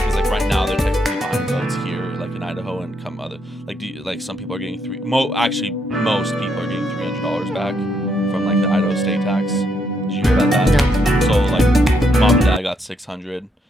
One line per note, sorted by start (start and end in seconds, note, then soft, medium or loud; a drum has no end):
0.00 0.41 D1 medium
0.00 0.11 F#4 medium
0.00 0.40 A4 loud
0.13 0.24 G4 medium
0.13 darbuka tek medium
0.13 shaker soft
0.25 0.39 B3 medium
0.25 shaker medium
0.39 0.73 G1 loud
0.39 0.47 D4 medium
0.39 0.53 B4 loud
0.39 open hi-hat soft
0.39 darbuka ka soft
0.39 shaker soft
0.52 0.66 B3 medium
0.52 0.81 G4 loud
0.52 kick loud
0.52 open hi-hat medium
0.52 darbuka ka medium
0.52 shaker soft
0.67 0.77 D4 medium
0.67 open hi-hat soft
0.67 darbuka tek soft
0.67 shaker soft
0.79 1.06 G1 medium
0.79 0.93 D4 medium
0.79 1.07 A4 loud
0.79 finger snap soft
0.79 kick medium
0.79 shaker medium
0.94 1.05 B4 medium
0.94 open hi-hat soft
0.94 shaker soft
1.06 1.19 D4 medium
1.06 1.48 B4 loud
1.06 finger snap loud
1.06 open hi-hat medium
1.06 shaker soft
1.21 1.32 F#4 medium
1.21 open hi-hat soft
1.21 shaker soft
1.33 1.47 B3 medium
1.33 mid tom medium
1.33 darbuka ka soft
1.33 shaker medium
1.47 1.59 B3 medium
1.47 open hi-hat soft
1.47 darbuka dum medium
1.47 shaker soft
1.58 5.88 B2 medium
1.58 5.89 E3 medium
1.58 5.90 A3 medium
1.58 7.40 B3 medium
1.58 5.90 D4 medium
1.63 12.57 D4 medium
2.21 6.71 B4 medium
2.37 12.57 F#5 medium
5.91 10.21 B2 medium
5.91 10.22 E3 medium
5.91 10.25 G3 medium
5.91 10.22 A3 medium
5.91 6.49 D5 loud
5.95 10.23 D4 medium
6.47 7.03 C#5 loud
6.72 11.99 B4 medium
7.01 7.57 B4 loud
7.56 8.09 G4 medium
8.10 8.92 D5 loud
8.90 9.18 C#5 medium
9.17 9.98 B4 medium
10.22 10.36 B1 medium
10.22 11.02 B2 medium
10.22 11.03 E3 medium
10.22 11.03 A3 medium
10.22 10.38 B3 loud
10.22 12.57 B3 medium
10.22 kick medium
10.22 open hi-hat soft
10.22 shaker soft
10.27 11.04 D4 loud
10.40 10.50 D4 loud
10.40 shaker soft
10.51 10.60 F#4 loud
10.51 darbuka tek medium
10.51 darbuka dum loud
10.51 shaker medium
10.67 11.22 F#1 loud
10.67 10.74 B4 medium
10.67 open hi-hat medium
10.67 shaker soft
10.79 10.93 B3 medium
10.79 finger snap loud
10.79 kick loud
10.79 open hi-hat soft
10.79 shaker soft
10.94 11.05 D4 medium
10.94 shaker soft
11.04 12.10 B2 medium
11.04 12.11 E3 medium
11.04 12.12 A3 medium
11.04 11.20 F#4 loud
11.04 darbuka dum medium
11.04 shaker medium
11.08 12.12 D4 loud
11.21 11.54 B1 loud
11.21 11.28 B4 medium
11.21 open hi-hat medium
11.21 shaker soft
11.33 11.47 B3 medium
11.33 kick loud
11.33 open hi-hat soft
11.33 shaker soft
11.47 11.59 D4 medium
11.47 darbuka ka soft
11.47 shaker soft
11.59 11.95 B1 loud
11.59 11.73 B3 medium
11.59 mid tom medium
11.59 darbuka tek medium
11.59 shaker medium
11.75 11.86 D4 loud
11.75 open hi-hat medium
11.75 shaker soft
11.86 11.95 F#4 loud
11.86 finger snap loud
11.86 kick loud
11.86 open hi-hat soft
11.86 shaker soft
12.02 12.35 B1 loud
12.02 12.09 B4 medium
12.02 darbuka tek medium
12.02 shaker soft
12.13 12.38 B2 medium
12.13 12.38 E3 medium
12.13 12.38 A3 medium
12.13 12.28 B3 medium
12.13 12.39 D4 loud
12.13 shaker medium
12.29 12.40 D4 loud
12.29 mid tom medium
12.29 open hi-hat medium
12.29 shaker soft
12.39 12.52 B1 loud
12.39 12.57 B2 medium
12.39 12.57 E3 medium
12.39 12.57 A3 medium
12.39 12.57 D4 loud
12.39 12.55 F#4 loud
12.39 kick medium
12.39 open hi-hat soft
12.39 shaker soft